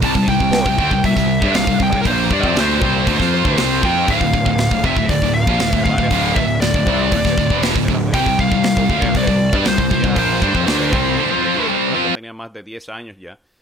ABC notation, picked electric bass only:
X:1
M:4/4
L:1/16
Q:1/4=118
K:Cmix
V:1 name="Picked electric bass" clef=bass
C,, C,, C,, C,,2 C,, D,, C,, C,, C,,2 G,, C,, C,, C,, C,, | B,,,2 G,, F,, D,,2 C,,2 D,, F,,2 D,, C,,2 F,,2 | D,,, D,,, D,,, D,,,2 D,,, F,,, D,,, D,,, D,,,2 B,,, D,,, D,,, D,,, D,,, | D,,,2 D,,,2 D,,, D,,, C,,2 D,,, D,,, D,,, E,,,2 D,,, D,,,2 |
C,, C,, C,, C,,2 C,, D,, C,, C,, C,,2 G,, C,, C,, C,, C,, | B,,,2 G,, F,, D,,2 C,,2 z8 |]